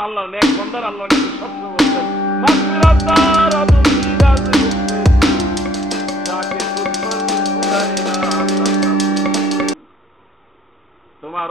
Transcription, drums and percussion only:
0.43 snare loud
1.11 snare loud
1.80 snare loud
2.48 snare loud
2.83 kick loud
2.83 closed hi-hat medium
3.00 closed hi-hat medium
3.09 closed hi-hat soft
3.17 snare loud
3.17 closed hi-hat medium
3.26 closed hi-hat soft
3.34 closed hi-hat medium
3.51 closed hi-hat medium
3.69 kick loud
3.69 closed hi-hat medium
3.86 snare loud
3.86 closed hi-hat medium
4.03 closed hi-hat medium
4.20 kick loud
4.20 closed hi-hat medium
4.37 closed hi-hat medium
4.46 closed hi-hat soft
4.54 snare loud
4.54 closed hi-hat medium
4.63 closed hi-hat soft
4.71 closed hi-hat medium
4.88 closed hi-hat medium
5.06 kick loud
5.06 closed hi-hat medium
5.23 snare loud
5.23 closed hi-hat medium
5.40 closed hi-hat medium
5.57 closed hi-hat medium
5.66 cross-stick soft
5.74 snare soft
5.74 closed hi-hat medium
5.83 closed hi-hat soft
5.91 snare loud
5.91 closed hi-hat medium
6.00 closed hi-hat soft
6.08 cross-stick soft
6.08 closed hi-hat medium
6.26 closed hi-hat medium
6.43 closed hi-hat medium
6.51 cross-stick soft
6.60 snare loud
6.60 closed hi-hat medium
6.68 closed hi-hat soft
6.77 closed hi-hat medium
6.86 cross-stick soft
6.94 closed hi-hat medium
6.94 open hi-hat medium
7.03 cross-stick soft
7.03 closed hi-hat soft
7.11 closed hi-hat medium
7.20 closed hi-hat soft
7.28 snare loud
7.28 closed hi-hat medium
7.37 closed hi-hat soft
7.46 closed hi-hat medium
7.62 snare medium
7.62 closed hi-hat medium
7.67 snare medium
7.67 closed hi-hat medium
7.71 snare medium
7.71 closed hi-hat medium
7.75 snare medium
7.75 closed hi-hat medium
7.80 snare medium
7.80 closed hi-hat medium
7.97 snare soft
7.97 closed hi-hat medium
8.05 snare loud
8.05 closed hi-hat medium
8.14 closed hi-hat medium
8.23 cross-stick medium
8.23 snare soft
8.23 closed hi-hat medium
8.31 closed hi-hat medium
8.40 cross-stick soft
8.48 snare soft
8.48 closed hi-hat medium
8.57 closed hi-hat soft
8.65 snare loud
8.65 closed hi-hat medium
8.74 closed hi-hat soft
8.82 cross-stick soft
8.82 closed hi-hat medium
9.00 closed hi-hat medium
9.16 closed hi-hat medium
9.26 cross-stick soft
9.34 snare loud
9.34 closed hi-hat medium
9.43 closed hi-hat soft
9.51 closed hi-hat medium
9.60 cross-stick soft
9.68 closed hi-hat medium
9.68 open hi-hat medium

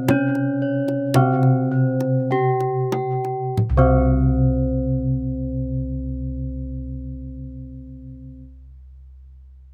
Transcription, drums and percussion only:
0.08 kendang high medium
0.08 kendang low medium
0.35 kendang slap soft
0.88 kendang slap soft
1.14 kendang high medium
1.14 kendang low medium
1.43 kendang slap soft
2.00 kendang slap soft
2.60 kendang slap soft
2.92 kendang high medium
3.25 kendang slap soft
3.57 kendang low medium

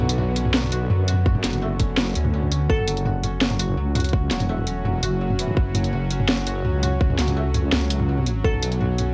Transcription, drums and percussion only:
0.09 closed hi-hat medium
0.18 mid tom medium
0.36 closed hi-hat medium
0.45 mid tom medium
0.54 snare loud
0.63 mid tom medium
0.72 closed hi-hat medium
0.90 mid tom medium
1.08 closed hi-hat medium
1.13 mid tom medium
1.26 kick loud
1.35 mid tom medium
1.44 snare medium
1.44 closed hi-hat medium
1.53 closed hi-hat soft
1.53 mid tom medium
1.80 kick medium
1.80 closed hi-hat medium
1.80 mid tom medium
1.98 snare loud
1.98 mid tom medium
2.15 closed hi-hat medium
2.25 mid tom medium
2.43 mid tom medium
2.52 closed hi-hat medium
2.70 kick loud
2.79 mid tom medium
2.88 closed hi-hat medium
2.97 closed hi-hat soft
3.06 mid tom medium
3.24 closed hi-hat medium
3.24 mid tom medium
3.42 snare loud
3.51 mid tom medium
3.60 closed hi-hat medium
3.69 mid tom medium
3.95 closed hi-hat medium
3.95 mid tom medium
4.00 closed hi-hat medium
4.04 closed hi-hat soft
4.09 closed hi-hat soft
4.13 kick loud
4.13 mid tom medium
4.31 snare medium
4.31 closed hi-hat medium
4.40 closed hi-hat soft
4.40 mid tom medium
4.58 mid tom medium
4.67 closed hi-hat medium
4.85 mid tom medium
5.03 closed hi-hat medium
5.03 mid tom medium
5.30 mid tom medium
5.39 closed hi-hat medium
5.48 mid tom medium
5.57 kick loud
5.75 closed hi-hat medium
5.75 mid tom medium
5.84 closed hi-hat soft
5.93 mid tom medium
6.11 closed hi-hat medium
6.20 mid tom medium
6.29 snare loud
6.47 closed hi-hat medium
6.65 mid tom medium
6.83 closed hi-hat medium
6.83 mid tom medium
7.01 kick loud
7.10 mid tom medium
7.19 snare medium
7.19 closed hi-hat medium
7.28 closed hi-hat soft
7.28 mid tom medium
7.54 closed hi-hat medium
7.54 mid tom medium
7.73 snare loud
7.73 mid tom medium
7.90 closed hi-hat medium
8.00 mid tom medium
8.18 mid tom soft
8.26 closed hi-hat medium
8.44 kick loud
8.54 mid tom medium
8.63 closed hi-hat medium
8.72 closed hi-hat soft
8.80 mid tom medium
8.98 closed hi-hat medium
8.98 mid tom medium

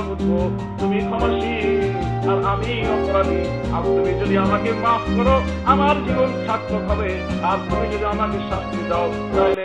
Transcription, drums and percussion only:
0.18 kick soft
0.18 snare soft
0.38 kick medium
0.38 snare soft
0.58 snare soft
0.78 cross-stick medium
0.78 snare soft
0.99 kick soft
0.99 snare soft
1.19 kick medium
1.19 cross-stick medium
1.19 snare soft
1.40 snare soft
1.60 snare soft
1.81 kick soft
1.81 snare soft
2.01 kick medium
2.01 cross-stick medium
2.01 snare soft
2.21 snare soft
2.42 snare soft
2.62 kick soft
2.62 cross-stick medium
2.62 snare soft
2.82 kick medium
2.82 snare soft
3.03 snare soft
3.23 cross-stick medium
3.23 snare soft
3.43 kick soft
3.43 snare soft
3.63 kick medium
3.63 snare soft
3.84 snare soft
4.04 cross-stick medium
4.04 snare soft
4.24 kick soft
4.24 snare soft
4.44 kick medium
4.44 cross-stick medium
4.44 snare soft
4.65 snare soft
4.85 snare soft
5.05 kick soft
5.05 snare soft
5.26 kick medium
5.26 cross-stick medium
5.26 snare soft
5.46 snare soft
5.67 snare soft
5.87 kick soft
5.87 cross-stick medium
5.87 snare soft
6.07 kick medium
6.07 snare soft
6.27 snare soft
6.47 cross-stick medium
6.47 snare soft
6.68 kick soft
6.68 snare soft
6.88 kick medium
6.88 snare soft
7.08 snare soft
7.29 cross-stick medium
7.29 snare soft
7.49 kick soft
7.49 snare soft
7.69 kick medium
7.69 cross-stick medium
7.69 snare soft
7.90 snare soft
8.11 snare soft
8.31 kick soft
8.31 snare soft
8.51 kick medium
8.51 cross-stick medium
8.51 snare soft
8.72 snare soft
8.92 snare soft
9.12 kick soft
9.12 cross-stick medium
9.12 snare soft
9.32 kick medium
9.32 snare soft

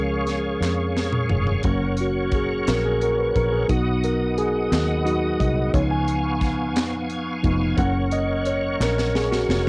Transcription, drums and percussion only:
0.27 snare soft
0.27 closed hi-hat soft
0.63 snare soft
0.63 clap medium
0.97 snare medium
1.12 mid tom medium
1.29 floor tom medium
1.47 floor tom medium
1.63 kick medium
1.63 closed hi-hat medium
1.97 closed hi-hat medium
2.32 kick medium
2.32 closed hi-hat medium
2.67 snare loud
2.67 clap medium
2.67 closed hi-hat medium
3.01 closed hi-hat soft
3.36 kick medium
3.36 closed hi-hat soft
3.69 kick medium
3.69 closed hi-hat medium
4.04 closed hi-hat medium
4.38 closed hi-hat medium
4.73 snare loud
4.73 clap medium
4.73 closed hi-hat medium
5.07 closed hi-hat soft
5.40 kick medium
5.40 closed hi-hat medium
5.74 kick medium
5.74 closed hi-hat medium
6.08 closed hi-hat medium
6.41 kick medium
6.41 snare soft
6.41 closed hi-hat medium
6.76 snare loud
6.76 clap medium
6.76 closed hi-hat medium
7.10 closed hi-hat soft
7.44 kick medium
7.44 closed hi-hat soft
7.78 kick medium
7.78 closed hi-hat medium
8.11 closed hi-hat medium
8.45 closed hi-hat soft
8.81 snare medium
8.81 clap medium
8.98 snare medium
9.15 snare medium
9.32 snare medium
9.50 snare medium

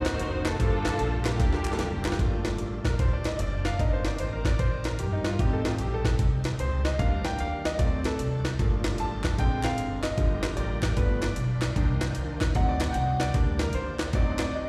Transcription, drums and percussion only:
0.05 snare loud
0.05 clap medium
0.05 closed hi-hat medium
0.19 closed hi-hat loud
0.45 snare loud
0.45 clap loud
0.45 closed hi-hat medium
0.60 kick loud
0.60 closed hi-hat medium
0.85 snare loud
0.85 clap loud
0.85 closed hi-hat medium
0.99 closed hi-hat medium
1.25 snare loud
1.25 clap medium
1.25 closed hi-hat medium
1.40 kick loud
1.40 snare medium
1.40 closed hi-hat medium
1.53 snare medium
1.64 clap medium
1.64 closed hi-hat medium
1.72 snare medium
1.79 snare medium
1.79 closed hi-hat loud
2.05 snare loud
2.05 clap medium
2.05 closed hi-hat medium
2.12 snare medium
2.19 kick loud
2.19 closed hi-hat medium
2.45 snare medium
2.45 closed hi-hat medium
2.58 closed hi-hat medium
2.85 kick medium
2.85 snare loud
2.85 closed hi-hat medium
2.99 kick loud
2.99 closed hi-hat medium
3.24 snare loud
3.24 closed hi-hat medium
3.39 closed hi-hat loud
3.65 snare medium
3.65 closed hi-hat medium
3.79 kick medium
3.79 closed hi-hat medium
4.05 snare medium
4.05 closed hi-hat medium
4.18 closed hi-hat medium
4.45 kick medium
4.45 snare loud
4.45 closed hi-hat medium
4.59 kick loud
4.59 closed hi-hat medium
4.84 snare medium
4.84 closed hi-hat medium
4.99 closed hi-hat loud
5.24 snare medium
5.24 closed hi-hat medium
5.39 kick loud
5.39 closed hi-hat medium
5.65 snare loud
5.65 closed hi-hat medium
5.78 closed hi-hat medium
6.05 kick medium
6.05 snare loud
6.05 closed hi-hat medium
6.19 kick loud
6.19 closed hi-hat medium
6.44 snare loud
6.44 closed hi-hat medium
6.59 closed hi-hat loud
6.85 snare medium
6.85 closed hi-hat medium
6.99 kick loud
6.99 closed hi-hat medium
7.25 snare loud
7.25 closed hi-hat medium
7.39 closed hi-hat medium
7.65 snare loud
7.65 closed hi-hat medium
7.79 kick loud
7.79 closed hi-hat medium
8.04 snare loud
8.04 closed hi-hat medium
8.19 closed hi-hat loud
8.45 snare medium
8.45 closed hi-hat medium
8.59 kick loud
8.59 closed hi-hat medium
8.84 snare loud
8.84 clap medium
8.84 closed hi-hat medium
8.98 closed hi-hat medium
9.24 kick medium
9.24 snare loud
9.24 clap medium
9.24 closed hi-hat medium
9.38 kick loud
9.38 closed hi-hat medium
9.63 snare loud
9.63 clap medium
9.63 closed hi-hat medium
9.78 closed hi-hat loud
10.03 snare medium
10.03 clap medium
10.03 closed hi-hat medium
10.18 kick loud
10.18 closed hi-hat medium
10.43 snare loud
10.43 clap medium
10.43 closed hi-hat medium
10.57 closed hi-hat medium
10.83 kick medium
10.83 snare loud
10.83 clap medium
10.83 closed hi-hat medium
10.97 kick loud
10.97 closed hi-hat medium
11.22 snare loud
11.22 clap medium
11.22 closed hi-hat medium
11.36 closed hi-hat medium
11.62 snare loud
11.62 clap medium
11.62 closed hi-hat medium
11.76 kick loud
11.76 closed hi-hat medium
12.01 snare loud
12.01 clap medium
12.01 closed hi-hat medium
12.15 closed hi-hat medium
12.41 kick medium
12.41 snare loud
12.41 clap medium
12.41 closed hi-hat medium
12.55 kick loud
12.55 closed hi-hat medium
12.80 snare loud
12.80 clap medium
12.80 closed hi-hat medium
12.94 closed hi-hat loud
13.20 snare medium
13.20 clap medium
13.20 closed hi-hat medium
13.34 kick loud
13.34 closed hi-hat medium
13.59 snare loud
13.59 clap medium
13.59 closed hi-hat medium
13.73 closed hi-hat medium
13.99 snare loud
13.99 clap medium
13.99 closed hi-hat medium
14.13 kick loud
14.13 closed hi-hat medium
14.38 snare loud
14.38 clap medium
14.38 closed hi-hat medium

